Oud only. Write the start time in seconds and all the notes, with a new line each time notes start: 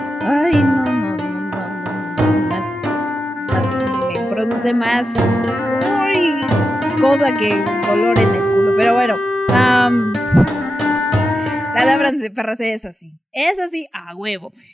Already playing: D4
0.21 D#4
0.53 D4
0.86 D#4
1.19 D4
2.18 D#4
2.51 F4
2.84 D4
3.49 C4
3.56 C4
3.63 C4
3.71 C4
3.80 C4
3.87 C4
3.94 C4
4.02 C4
4.15 A#3
5.15 A#3
5.44 A#3 C4
5.81 D4
6.14 D#4
6.42 C4
6.48 D4
6.82 D#4
6.90 D#4
6.97 D#4
7.05 D#4
7.12 D#4
7.19 D#4
7.28 D#4
7.36 D#4
7.44 D#4
7.51 D#4
7.66 F4
7.83 F4
8.16 G4
10.15 D4
10.79 D4
11.12 D#4
11.46 D4
11.79 D#4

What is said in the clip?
Ay, no, no, no, no, más, más, me produce más, uy, cosa que dolor en el culo. Pero bueno, la de Abranse Perras es así, es así a huevo.